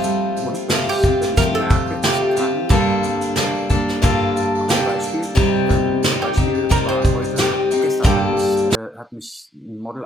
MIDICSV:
0, 0, Header, 1, 5, 480
1, 0, Start_track
1, 0, Key_signature, -2, "minor"
1, 0, Tempo, 668151
1, 24, Time_signature, 4, 2, 24, 8
1, 6287, End_track
2, 0, Start_track
2, 0, Title_t, "Oud"
2, 0, Program_c, 0, 24
2, 518, Note_on_c, 0, 65, 90
2, 638, Note_off_c, 0, 65, 0
2, 641, Note_on_c, 0, 67, 95
2, 962, Note_off_c, 0, 67, 0
2, 986, Note_on_c, 0, 70, 120
2, 1022, Note_off_c, 0, 70, 0
2, 1112, Note_on_c, 0, 69, 111
2, 1460, Note_off_c, 0, 69, 0
2, 1463, Note_on_c, 0, 67, 87
2, 1809, Note_off_c, 0, 67, 0
2, 1934, Note_on_c, 0, 62, 89
2, 2404, Note_off_c, 0, 62, 0
2, 2413, Note_on_c, 0, 62, 89
2, 2891, Note_on_c, 0, 65, 94
2, 2912, Note_off_c, 0, 62, 0
2, 3373, Note_off_c, 0, 65, 0
2, 3376, Note_on_c, 0, 67, 77
2, 3725, Note_off_c, 0, 67, 0
2, 4342, Note_on_c, 0, 65, 92
2, 4465, Note_off_c, 0, 65, 0
2, 4467, Note_on_c, 0, 67, 85
2, 4820, Note_off_c, 0, 67, 0
2, 4823, Note_on_c, 0, 70, 114
2, 4944, Note_off_c, 0, 70, 0
2, 4947, Note_on_c, 0, 72, 107
2, 5310, Note_off_c, 0, 72, 0
2, 5313, Note_on_c, 0, 67, 93
2, 5655, Note_off_c, 0, 67, 0
2, 5791, Note_on_c, 0, 67, 102
2, 6277, Note_off_c, 0, 67, 0
2, 6287, End_track
3, 0, Start_track
3, 0, Title_t, "Nylon-string guitar"
3, 0, Program_c, 1, 24
3, 29, Note_on_c, 1, 55, 81
3, 32, Note_on_c, 1, 69, 72
3, 264, Note_on_c, 1, 63, 65
3, 404, Note_off_c, 1, 63, 0
3, 404, Note_on_c, 1, 65, 46
3, 504, Note_off_c, 1, 69, 0
3, 507, Note_on_c, 1, 69, 69
3, 742, Note_off_c, 1, 65, 0
3, 981, Note_on_c, 1, 60, 71
3, 1218, Note_off_c, 1, 69, 0
3, 1221, Note_on_c, 1, 69, 64
3, 1701, Note_off_c, 1, 69, 0
3, 1704, Note_on_c, 1, 69, 64
3, 1941, Note_off_c, 1, 55, 0
3, 1944, Note_on_c, 1, 55, 85
3, 1946, Note_off_c, 1, 69, 0
3, 1949, Note_on_c, 1, 69, 68
3, 1995, Note_off_c, 1, 60, 0
3, 2188, Note_on_c, 1, 60, 65
3, 2318, Note_off_c, 1, 60, 0
3, 2318, Note_on_c, 1, 62, 46
3, 2414, Note_off_c, 1, 69, 0
3, 2422, Note_on_c, 1, 69, 67
3, 2654, Note_off_c, 1, 62, 0
3, 2663, Note_on_c, 1, 62, 55
3, 2902, Note_on_c, 1, 58, 68
3, 3132, Note_off_c, 1, 69, 0
3, 3140, Note_on_c, 1, 69, 70
3, 3378, Note_off_c, 1, 62, 0
3, 3381, Note_on_c, 1, 60, 63
3, 3513, Note_off_c, 1, 60, 0
3, 3513, Note_on_c, 1, 62, 53
3, 3620, Note_off_c, 1, 69, 0
3, 3623, Note_on_c, 1, 67, 65
3, 3759, Note_off_c, 1, 67, 0
3, 3759, Note_on_c, 1, 69, 56
3, 3859, Note_off_c, 1, 55, 0
3, 3862, Note_on_c, 1, 55, 82
3, 3864, Note_off_c, 1, 69, 0
3, 3867, Note_on_c, 1, 67, 69
3, 3915, Note_off_c, 1, 62, 0
3, 3916, Note_off_c, 1, 58, 0
3, 4098, Note_on_c, 1, 63, 62
3, 4335, Note_off_c, 1, 67, 0
3, 4338, Note_on_c, 1, 67, 66
3, 4567, Note_off_c, 1, 63, 0
3, 4575, Note_on_c, 1, 63, 59
3, 4814, Note_on_c, 1, 60, 66
3, 5053, Note_off_c, 1, 67, 0
3, 5056, Note_on_c, 1, 67, 68
3, 5285, Note_off_c, 1, 63, 0
3, 5293, Note_on_c, 1, 63, 66
3, 5535, Note_off_c, 1, 67, 0
3, 5537, Note_on_c, 1, 67, 61
3, 5778, Note_off_c, 1, 55, 0
3, 5781, Note_on_c, 1, 55, 80
3, 5782, Note_off_c, 1, 67, 0
3, 5785, Note_on_c, 1, 69, 69
3, 5832, Note_off_c, 1, 60, 0
3, 5832, Note_off_c, 1, 63, 0
3, 6021, Note_on_c, 1, 62, 62
3, 6287, Note_off_c, 1, 55, 0
3, 6287, Note_off_c, 1, 62, 0
3, 6287, Note_off_c, 1, 69, 0
3, 6287, End_track
4, 0, Start_track
4, 0, Title_t, "Steel-string acoustic guitar"
4, 0, Program_c, 2, 25
4, 0, Note_on_c, 2, 53, 64
4, 0, Note_on_c, 2, 57, 60
4, 0, Note_on_c, 2, 60, 64
4, 0, Note_on_c, 2, 65, 70
4, 0, Note_on_c, 2, 67, 74
4, 512, Note_off_c, 2, 65, 0
4, 513, Note_off_c, 2, 57, 0
4, 514, Note_off_c, 2, 60, 0
4, 515, Note_off_c, 2, 53, 0
4, 516, Note_on_c, 2, 57, 60
4, 524, Note_on_c, 2, 60, 64
4, 529, Note_on_c, 2, 65, 62
4, 530, Note_off_c, 2, 67, 0
4, 533, Note_on_c, 2, 67, 63
4, 747, Note_off_c, 2, 67, 0
4, 749, Note_off_c, 2, 57, 0
4, 754, Note_off_c, 2, 60, 0
4, 755, Note_on_c, 2, 67, 56
4, 756, Note_off_c, 2, 65, 0
4, 766, Note_on_c, 2, 65, 51
4, 773, Note_on_c, 2, 60, 44
4, 984, Note_off_c, 2, 60, 0
4, 988, Note_on_c, 2, 57, 75
4, 989, Note_off_c, 2, 67, 0
4, 989, Note_on_c, 2, 53, 77
4, 990, Note_off_c, 2, 65, 0
4, 993, Note_on_c, 2, 60, 78
4, 999, Note_on_c, 2, 65, 72
4, 999, Note_on_c, 2, 67, 86
4, 1457, Note_off_c, 2, 60, 0
4, 1460, Note_off_c, 2, 57, 0
4, 1462, Note_on_c, 2, 57, 66
4, 1465, Note_off_c, 2, 65, 0
4, 1466, Note_off_c, 2, 53, 0
4, 1466, Note_on_c, 2, 60, 66
4, 1471, Note_off_c, 2, 67, 0
4, 1473, Note_on_c, 2, 65, 69
4, 1474, Note_on_c, 2, 67, 80
4, 1692, Note_off_c, 2, 67, 0
4, 1700, Note_on_c, 2, 67, 56
4, 1703, Note_off_c, 2, 57, 0
4, 1704, Note_off_c, 2, 60, 0
4, 1704, Note_off_c, 2, 65, 0
4, 1713, Note_on_c, 2, 65, 45
4, 1717, Note_on_c, 2, 60, 47
4, 1939, Note_on_c, 2, 43, 80
4, 1941, Note_off_c, 2, 67, 0
4, 1941, Note_on_c, 2, 50, 75
4, 1944, Note_off_c, 2, 60, 0
4, 1946, Note_off_c, 2, 65, 0
4, 1947, Note_on_c, 2, 58, 93
4, 1948, Note_on_c, 2, 55, 76
4, 1949, Note_on_c, 2, 62, 83
4, 1950, Note_on_c, 2, 69, 91
4, 2407, Note_off_c, 2, 58, 0
4, 2409, Note_off_c, 2, 55, 0
4, 2412, Note_on_c, 2, 55, 59
4, 2414, Note_off_c, 2, 69, 0
4, 2415, Note_off_c, 2, 62, 0
4, 2416, Note_on_c, 2, 58, 66
4, 2421, Note_off_c, 2, 43, 0
4, 2422, Note_off_c, 2, 50, 0
4, 2422, Note_on_c, 2, 69, 68
4, 2423, Note_on_c, 2, 62, 63
4, 2646, Note_off_c, 2, 69, 0
4, 2651, Note_off_c, 2, 62, 0
4, 2655, Note_on_c, 2, 69, 58
4, 2658, Note_off_c, 2, 55, 0
4, 2659, Note_off_c, 2, 58, 0
4, 2659, Note_on_c, 2, 62, 58
4, 2667, Note_on_c, 2, 58, 52
4, 2670, Note_on_c, 2, 55, 54
4, 2878, Note_off_c, 2, 55, 0
4, 2884, Note_off_c, 2, 58, 0
4, 2885, Note_off_c, 2, 62, 0
4, 2886, Note_on_c, 2, 43, 73
4, 2887, Note_on_c, 2, 50, 72
4, 2887, Note_on_c, 2, 55, 71
4, 2889, Note_off_c, 2, 69, 0
4, 2893, Note_on_c, 2, 58, 86
4, 2894, Note_on_c, 2, 62, 81
4, 2898, Note_on_c, 2, 69, 77
4, 3360, Note_off_c, 2, 55, 0
4, 3361, Note_off_c, 2, 58, 0
4, 3363, Note_on_c, 2, 55, 57
4, 3367, Note_off_c, 2, 62, 0
4, 3370, Note_on_c, 2, 58, 67
4, 3373, Note_off_c, 2, 69, 0
4, 3374, Note_off_c, 2, 43, 0
4, 3375, Note_off_c, 2, 50, 0
4, 3376, Note_on_c, 2, 62, 68
4, 3382, Note_on_c, 2, 69, 68
4, 3842, Note_off_c, 2, 55, 0
4, 3843, Note_on_c, 2, 48, 96
4, 3845, Note_off_c, 2, 58, 0
4, 3845, Note_on_c, 2, 55, 98
4, 3848, Note_on_c, 2, 60, 99
4, 3850, Note_off_c, 2, 62, 0
4, 3851, Note_off_c, 2, 69, 0
4, 3852, Note_on_c, 2, 63, 88
4, 3854, Note_on_c, 2, 67, 92
4, 4326, Note_off_c, 2, 60, 0
4, 4327, Note_off_c, 2, 55, 0
4, 4330, Note_on_c, 2, 55, 57
4, 4333, Note_off_c, 2, 48, 0
4, 4333, Note_off_c, 2, 63, 0
4, 4335, Note_on_c, 2, 60, 61
4, 4341, Note_on_c, 2, 63, 69
4, 4343, Note_off_c, 2, 67, 0
4, 4346, Note_on_c, 2, 67, 68
4, 4559, Note_off_c, 2, 67, 0
4, 4567, Note_on_c, 2, 67, 58
4, 4570, Note_off_c, 2, 63, 0
4, 4575, Note_off_c, 2, 60, 0
4, 4577, Note_off_c, 2, 55, 0
4, 4578, Note_on_c, 2, 63, 52
4, 4584, Note_on_c, 2, 60, 49
4, 4809, Note_off_c, 2, 60, 0
4, 4811, Note_on_c, 2, 48, 70
4, 4815, Note_off_c, 2, 63, 0
4, 4815, Note_on_c, 2, 55, 73
4, 4816, Note_off_c, 2, 67, 0
4, 4818, Note_on_c, 2, 60, 78
4, 4824, Note_on_c, 2, 63, 87
4, 4826, Note_on_c, 2, 67, 72
4, 5294, Note_off_c, 2, 60, 0
4, 5297, Note_off_c, 2, 55, 0
4, 5298, Note_off_c, 2, 48, 0
4, 5299, Note_on_c, 2, 55, 64
4, 5303, Note_on_c, 2, 60, 67
4, 5304, Note_off_c, 2, 63, 0
4, 5312, Note_on_c, 2, 63, 64
4, 5317, Note_off_c, 2, 67, 0
4, 5319, Note_on_c, 2, 67, 71
4, 5528, Note_off_c, 2, 67, 0
4, 5536, Note_off_c, 2, 63, 0
4, 5537, Note_on_c, 2, 67, 55
4, 5542, Note_off_c, 2, 55, 0
4, 5544, Note_off_c, 2, 60, 0
4, 5544, Note_on_c, 2, 63, 56
4, 5553, Note_on_c, 2, 60, 38
4, 5764, Note_on_c, 2, 43, 77
4, 5772, Note_on_c, 2, 50, 82
4, 5773, Note_on_c, 2, 55, 86
4, 5776, Note_off_c, 2, 60, 0
4, 5776, Note_off_c, 2, 63, 0
4, 5777, Note_off_c, 2, 67, 0
4, 5779, Note_on_c, 2, 58, 84
4, 5779, Note_on_c, 2, 62, 78
4, 5780, Note_on_c, 2, 69, 87
4, 6250, Note_off_c, 2, 55, 0
4, 6251, Note_off_c, 2, 58, 0
4, 6253, Note_on_c, 2, 55, 57
4, 6254, Note_off_c, 2, 43, 0
4, 6256, Note_off_c, 2, 62, 0
4, 6258, Note_off_c, 2, 50, 0
4, 6259, Note_on_c, 2, 58, 63
4, 6265, Note_on_c, 2, 62, 58
4, 6275, Note_off_c, 2, 69, 0
4, 6287, Note_off_c, 2, 55, 0
4, 6287, Note_off_c, 2, 58, 0
4, 6287, Note_off_c, 2, 62, 0
4, 6287, End_track
5, 0, Start_track
5, 0, Title_t, "Drums"
5, 26, Note_on_c, 9, 82, 70
5, 28, Note_on_c, 9, 54, 50
5, 98, Note_off_c, 9, 82, 0
5, 99, Note_off_c, 9, 54, 0
5, 263, Note_on_c, 9, 54, 56
5, 267, Note_on_c, 9, 82, 45
5, 335, Note_off_c, 9, 54, 0
5, 339, Note_off_c, 9, 82, 0
5, 393, Note_on_c, 9, 82, 47
5, 465, Note_off_c, 9, 82, 0
5, 498, Note_on_c, 9, 82, 73
5, 501, Note_on_c, 9, 38, 108
5, 506, Note_on_c, 9, 54, 79
5, 570, Note_off_c, 9, 82, 0
5, 572, Note_off_c, 9, 38, 0
5, 578, Note_off_c, 9, 54, 0
5, 740, Note_on_c, 9, 82, 48
5, 745, Note_on_c, 9, 36, 75
5, 746, Note_on_c, 9, 54, 46
5, 811, Note_off_c, 9, 82, 0
5, 817, Note_off_c, 9, 36, 0
5, 818, Note_off_c, 9, 54, 0
5, 877, Note_on_c, 9, 82, 55
5, 879, Note_on_c, 9, 38, 40
5, 949, Note_off_c, 9, 82, 0
5, 951, Note_off_c, 9, 38, 0
5, 986, Note_on_c, 9, 54, 51
5, 986, Note_on_c, 9, 82, 81
5, 987, Note_on_c, 9, 36, 84
5, 1057, Note_off_c, 9, 54, 0
5, 1058, Note_off_c, 9, 82, 0
5, 1059, Note_off_c, 9, 36, 0
5, 1221, Note_on_c, 9, 54, 50
5, 1224, Note_on_c, 9, 82, 46
5, 1225, Note_on_c, 9, 36, 94
5, 1293, Note_off_c, 9, 54, 0
5, 1296, Note_off_c, 9, 82, 0
5, 1297, Note_off_c, 9, 36, 0
5, 1346, Note_on_c, 9, 54, 33
5, 1418, Note_off_c, 9, 54, 0
5, 1457, Note_on_c, 9, 82, 80
5, 1459, Note_on_c, 9, 54, 84
5, 1464, Note_on_c, 9, 38, 122
5, 1529, Note_off_c, 9, 82, 0
5, 1531, Note_off_c, 9, 54, 0
5, 1535, Note_off_c, 9, 38, 0
5, 1701, Note_on_c, 9, 54, 52
5, 1702, Note_on_c, 9, 82, 62
5, 1773, Note_off_c, 9, 54, 0
5, 1773, Note_off_c, 9, 82, 0
5, 1940, Note_on_c, 9, 82, 70
5, 1941, Note_on_c, 9, 54, 55
5, 1942, Note_on_c, 9, 36, 127
5, 2012, Note_off_c, 9, 82, 0
5, 2013, Note_off_c, 9, 54, 0
5, 2014, Note_off_c, 9, 36, 0
5, 2176, Note_on_c, 9, 54, 54
5, 2183, Note_on_c, 9, 82, 51
5, 2248, Note_off_c, 9, 54, 0
5, 2255, Note_off_c, 9, 82, 0
5, 2310, Note_on_c, 9, 82, 52
5, 2311, Note_on_c, 9, 54, 33
5, 2382, Note_off_c, 9, 54, 0
5, 2382, Note_off_c, 9, 82, 0
5, 2413, Note_on_c, 9, 54, 74
5, 2416, Note_on_c, 9, 82, 74
5, 2418, Note_on_c, 9, 38, 98
5, 2485, Note_off_c, 9, 54, 0
5, 2488, Note_off_c, 9, 82, 0
5, 2490, Note_off_c, 9, 38, 0
5, 2550, Note_on_c, 9, 54, 30
5, 2622, Note_off_c, 9, 54, 0
5, 2654, Note_on_c, 9, 54, 44
5, 2656, Note_on_c, 9, 82, 49
5, 2661, Note_on_c, 9, 36, 71
5, 2726, Note_off_c, 9, 54, 0
5, 2728, Note_off_c, 9, 82, 0
5, 2733, Note_off_c, 9, 36, 0
5, 2790, Note_on_c, 9, 38, 38
5, 2862, Note_off_c, 9, 38, 0
5, 2897, Note_on_c, 9, 82, 72
5, 2900, Note_on_c, 9, 36, 90
5, 2901, Note_on_c, 9, 54, 48
5, 2968, Note_off_c, 9, 82, 0
5, 2972, Note_off_c, 9, 36, 0
5, 2973, Note_off_c, 9, 54, 0
5, 3137, Note_on_c, 9, 82, 49
5, 3138, Note_on_c, 9, 54, 51
5, 3209, Note_off_c, 9, 82, 0
5, 3210, Note_off_c, 9, 54, 0
5, 3270, Note_on_c, 9, 54, 35
5, 3342, Note_off_c, 9, 54, 0
5, 3370, Note_on_c, 9, 82, 83
5, 3376, Note_on_c, 9, 54, 91
5, 3377, Note_on_c, 9, 38, 127
5, 3442, Note_off_c, 9, 82, 0
5, 3448, Note_off_c, 9, 38, 0
5, 3448, Note_off_c, 9, 54, 0
5, 3616, Note_on_c, 9, 54, 51
5, 3616, Note_on_c, 9, 82, 63
5, 3688, Note_off_c, 9, 54, 0
5, 3688, Note_off_c, 9, 82, 0
5, 3756, Note_on_c, 9, 82, 50
5, 3828, Note_off_c, 9, 82, 0
5, 3856, Note_on_c, 9, 54, 51
5, 3860, Note_on_c, 9, 36, 127
5, 3861, Note_on_c, 9, 82, 71
5, 3928, Note_off_c, 9, 54, 0
5, 3932, Note_off_c, 9, 36, 0
5, 3933, Note_off_c, 9, 82, 0
5, 4089, Note_on_c, 9, 54, 54
5, 4099, Note_on_c, 9, 36, 76
5, 4102, Note_on_c, 9, 82, 48
5, 4161, Note_off_c, 9, 54, 0
5, 4170, Note_off_c, 9, 36, 0
5, 4174, Note_off_c, 9, 82, 0
5, 4329, Note_on_c, 9, 54, 77
5, 4339, Note_on_c, 9, 82, 75
5, 4341, Note_on_c, 9, 38, 109
5, 4401, Note_off_c, 9, 54, 0
5, 4410, Note_off_c, 9, 82, 0
5, 4413, Note_off_c, 9, 38, 0
5, 4569, Note_on_c, 9, 54, 41
5, 4578, Note_on_c, 9, 82, 45
5, 4581, Note_on_c, 9, 36, 80
5, 4641, Note_off_c, 9, 54, 0
5, 4650, Note_off_c, 9, 82, 0
5, 4653, Note_off_c, 9, 36, 0
5, 4704, Note_on_c, 9, 54, 32
5, 4776, Note_off_c, 9, 54, 0
5, 4807, Note_on_c, 9, 54, 53
5, 4822, Note_on_c, 9, 36, 86
5, 4824, Note_on_c, 9, 82, 80
5, 4879, Note_off_c, 9, 54, 0
5, 4894, Note_off_c, 9, 36, 0
5, 4895, Note_off_c, 9, 82, 0
5, 5042, Note_on_c, 9, 54, 48
5, 5062, Note_on_c, 9, 36, 93
5, 5064, Note_on_c, 9, 82, 52
5, 5114, Note_off_c, 9, 54, 0
5, 5134, Note_off_c, 9, 36, 0
5, 5136, Note_off_c, 9, 82, 0
5, 5188, Note_on_c, 9, 54, 31
5, 5203, Note_on_c, 9, 82, 54
5, 5260, Note_off_c, 9, 54, 0
5, 5274, Note_off_c, 9, 82, 0
5, 5288, Note_on_c, 9, 54, 91
5, 5299, Note_on_c, 9, 82, 86
5, 5305, Note_on_c, 9, 38, 114
5, 5360, Note_off_c, 9, 54, 0
5, 5371, Note_off_c, 9, 82, 0
5, 5377, Note_off_c, 9, 38, 0
5, 5539, Note_on_c, 9, 54, 55
5, 5541, Note_on_c, 9, 82, 66
5, 5611, Note_off_c, 9, 54, 0
5, 5613, Note_off_c, 9, 82, 0
5, 5778, Note_on_c, 9, 54, 54
5, 5779, Note_on_c, 9, 82, 72
5, 5781, Note_on_c, 9, 36, 122
5, 5849, Note_off_c, 9, 54, 0
5, 5851, Note_off_c, 9, 82, 0
5, 5853, Note_off_c, 9, 36, 0
5, 6012, Note_on_c, 9, 54, 55
5, 6028, Note_on_c, 9, 82, 52
5, 6084, Note_off_c, 9, 54, 0
5, 6099, Note_off_c, 9, 82, 0
5, 6148, Note_on_c, 9, 54, 33
5, 6158, Note_on_c, 9, 82, 52
5, 6220, Note_off_c, 9, 54, 0
5, 6230, Note_off_c, 9, 82, 0
5, 6256, Note_on_c, 9, 54, 79
5, 6264, Note_on_c, 9, 82, 70
5, 6287, Note_off_c, 9, 54, 0
5, 6287, Note_off_c, 9, 82, 0
5, 6287, End_track
0, 0, End_of_file